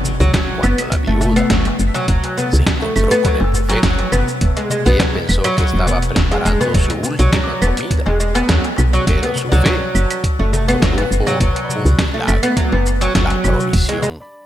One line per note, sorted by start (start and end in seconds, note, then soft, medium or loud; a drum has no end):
0.00 impact medium
0.00 darbuka dum medium
0.05 shaker medium
0.20 0.29 C#2 medium
0.20 0.32 F#3 medium
0.20 shaker soft
0.34 0.61 F#3 medium
0.34 kick loud
0.34 snare loud
0.34 closed hi-hat medium
0.34 shaker soft
0.63 0.74 F#1 loud
0.63 0.78 B3 medium
0.63 claves medium
0.63 shaker medium
0.78 closed hi-hat soft
0.78 claves medium
0.78 shaker soft
0.92 kick loud
0.92 closed hi-hat medium
0.92 shaker soft
1.07 1.43 F#1 loud
1.07 1.20 A3 medium
1.20 1.36 A3 medium
1.20 darbuka dum medium
1.20 shaker medium
1.36 1.49 B3 loud
1.36 closed hi-hat soft
1.36 darbuka ka medium
1.36 shaker soft
1.50 1.71 F#1 loud
1.50 1.65 F#3 medium
1.50 kick loud
1.50 snare loud
1.50 closed hi-hat medium
1.50 shaker soft
1.65 closed hi-hat soft
1.65 darbuka ka soft
1.65 darbuka tek medium
1.79 1.90 F#1 medium
1.79 shaker medium
1.94 2.07 F#3 medium
1.94 darbuka tek medium
1.94 darbuka dum medium
1.94 shaker soft
2.08 2.19 F#1 loud
2.08 2.36 F#3 medium
2.08 kick loud
2.08 closed hi-hat medium
2.08 shaker soft
2.24 closed hi-hat soft
2.24 darbuka ka soft
2.24 darbuka tek medium
2.38 2.52 B3 medium
2.38 darbuka dum loud
2.38 shaker medium
2.53 2.62 C#2 medium
2.53 shaker soft
2.67 kick loud
2.67 snare loud
2.67 closed hi-hat medium
2.67 shaker soft
2.82 2.95 A3 medium
2.96 3.07 F#1 loud
2.96 3.10 A3 medium
2.96 claves medium
2.96 shaker medium
3.11 3.24 B3 loud
3.11 closed hi-hat soft
3.11 shaker soft
3.25 3.40 F#3 medium
3.25 kick loud
3.25 closed hi-hat medium
3.25 shaker soft
3.40 3.76 F#1 loud
3.40 darbuka tek medium
3.54 darbuka ka medium
3.54 shaker medium
3.69 3.82 F#3 loud
3.69 closed hi-hat soft
3.69 darbuka tek medium
3.69 shaker soft
3.83 4.04 F#1 loud
3.83 4.11 F#3 medium
3.83 kick loud
3.83 snare loud
3.83 closed hi-hat medium
3.83 shaker soft
3.99 closed hi-hat soft
3.99 darbuka tek medium
4.12 4.23 F#1 medium
4.12 4.27 B3 medium
4.12 darbuka tek medium
4.12 darbuka dum medium
4.12 claves medium
4.12 shaker medium
4.27 darbuka ka medium
4.27 shaker soft
4.41 4.52 E1 loud
4.41 kick loud
4.41 closed hi-hat medium
4.41 shaker soft
4.56 4.69 G#3 medium
4.56 closed hi-hat soft
4.56 darbuka ka soft
4.56 darbuka tek medium
4.70 4.85 G#3 medium
4.70 darbuka dum loud
4.70 shaker medium
4.86 4.95 B1 medium
4.86 4.99 B3 loud
4.86 shaker soft
5.00 5.14 F#3 medium
5.00 kick loud
5.00 snare loud
5.00 closed hi-hat medium
5.00 shaker soft
5.29 5.39 E1 loud
5.29 claves medium
5.29 shaker medium
5.44 5.57 F#3 loud
5.44 closed hi-hat soft
5.44 claves medium
5.44 shaker soft
5.58 5.86 F#3 medium
5.58 kick loud
5.58 closed hi-hat medium
5.58 shaker soft
5.73 6.09 E1 loud
5.86 6.02 B3 medium
5.86 darbuka dum medium
5.86 shaker medium
6.02 closed hi-hat soft
6.02 darbuka ka medium
6.02 shaker soft
6.16 6.37 E1 loud
6.16 kick loud
6.16 snare loud
6.16 closed hi-hat medium
6.16 shaker soft
6.31 6.44 G#3 medium
6.31 closed hi-hat soft
6.31 darbuka ka soft
6.31 darbuka tek medium
6.45 6.56 E1 medium
6.45 6.60 G#3 medium
6.45 shaker medium
6.61 6.74 B3 medium
6.61 darbuka tek medium
6.61 darbuka dum medium
6.61 shaker soft
6.74 6.85 E1 loud
6.74 6.89 F#3 medium
6.74 kick loud
6.74 closed hi-hat medium
6.74 shaker soft
6.89 closed hi-hat soft
6.89 darbuka ka soft
6.89 darbuka tek medium
7.03 darbuka dum loud
7.03 shaker medium
7.19 7.28 B1 medium
7.19 7.32 F#3 loud
7.19 closed hi-hat soft
7.19 shaker soft
7.32 7.60 F#3 medium
7.32 kick loud
7.32 snare loud
7.32 closed hi-hat medium
7.32 shaker soft
7.62 7.72 E1 loud
7.62 7.76 B3 medium
7.62 claves medium
7.62 shaker medium
7.77 closed hi-hat soft
7.77 shaker soft
7.91 kick loud
7.91 closed hi-hat medium
7.91 shaker soft
8.06 8.42 E1 loud
8.06 8.19 G#3 medium
8.06 darbuka ka soft
8.06 darbuka tek medium
8.20 8.35 G#3 medium
8.20 darbuka ka soft
8.20 shaker medium
8.35 8.48 B3 loud
8.35 closed hi-hat soft
8.35 darbuka tek medium
8.35 shaker soft
8.49 8.60 E2 medium
8.49 8.64 F#3 medium
8.49 kick loud
8.49 snare loud
8.49 closed hi-hat medium
8.49 shaker soft
8.64 closed hi-hat soft
8.64 darbuka tek medium
8.77 8.99 B1 loud
8.77 darbuka tek medium
8.77 darbuka dum medium
8.77 claves medium
8.77 shaker medium
8.92 9.06 F#3 medium
8.92 darbuka ka soft
8.92 shaker soft
9.07 9.18 F#1 loud
9.07 9.22 F#3 medium
9.07 kick loud
9.07 closed hi-hat medium
9.07 shaker soft
9.23 9.36 B3 medium
9.23 closed hi-hat soft
9.23 darbuka ka soft
9.23 darbuka tek medium
9.35 darbuka dum loud
9.35 shaker medium
9.52 9.61 C#2 medium
9.52 9.64 F#3 loud
9.52 shaker soft
9.65 10.22 F#3 medium
9.65 kick loud
9.65 snare medium
9.65 closed hi-hat medium
9.65 shaker soft
9.95 10.05 F#1 loud
9.95 claves medium
9.95 shaker medium
10.10 closed hi-hat soft
10.10 claves medium
10.10 shaker soft
10.24 kick loud
10.24 closed hi-hat medium
10.24 shaker soft
10.39 10.75 F#1 loud
10.39 10.52 A3 medium
10.53 10.68 A3 medium
10.53 darbuka dum medium
10.53 shaker medium
10.68 10.81 B3 loud
10.68 closed hi-hat soft
10.68 darbuka ka soft
10.68 shaker soft
10.82 11.03 F#1 loud
10.82 10.97 F#3 medium
10.82 kick loud
10.82 snare loud
10.82 closed hi-hat medium
10.82 shaker soft
10.98 11.11 B3 medium
10.98 closed hi-hat soft
10.98 darbuka ka soft
10.98 darbuka tek medium
11.11 11.22 F#1 medium
11.11 shaker medium
11.26 11.39 F#3 loud
11.26 darbuka tek medium
11.26 darbuka dum loud
11.26 shaker soft
11.40 11.51 F#1 loud
11.40 11.97 F#3 medium
11.40 kick loud
11.40 closed hi-hat medium
11.40 shaker soft
11.55 closed hi-hat soft
11.55 darbuka ka soft
11.55 darbuka tek medium
11.69 darbuka dum medium
11.69 shaker medium
11.85 11.94 C#2 loud
11.85 shaker soft
11.99 kick loud
11.99 snare medium
11.99 closed hi-hat medium
11.99 shaker soft
12.14 12.27 A3 medium
12.28 12.38 F#1 loud
12.28 12.43 A3 medium
12.28 claves medium
12.28 shaker medium
12.43 12.56 B3 loud
12.43 closed hi-hat soft
12.43 shaker soft
12.57 12.72 F#3 medium
12.57 kick loud
12.57 closed hi-hat medium
12.57 shaker soft
12.72 13.08 F#1 loud
12.72 12.85 B3 medium
12.72 darbuka tek medium
12.86 darbuka ka medium
12.86 shaker medium
13.01 13.14 F#3 loud
13.01 closed hi-hat soft
13.01 darbuka tek medium
13.01 shaker soft
13.15 13.36 F#1 loud
13.15 13.72 F#3 medium
13.15 kick loud
13.15 snare medium
13.15 closed hi-hat medium
13.15 shaker soft
13.30 closed hi-hat soft
13.30 darbuka tek medium
13.44 13.55 F#1 medium
13.44 darbuka tek medium
13.44 darbuka dum medium
13.44 claves medium
13.44 shaker medium
13.59 darbuka ka soft
13.59 shaker soft
13.73 13.84 E1 loud
13.73 kick loud
13.73 closed hi-hat medium
13.73 shaker soft
13.88 14.01 G#3 medium
13.88 closed hi-hat soft
13.88 darbuka ka soft
13.88 darbuka tek medium
14.02 14.10 G#3 medium
14.02 darbuka dum loud
14.02 shaker medium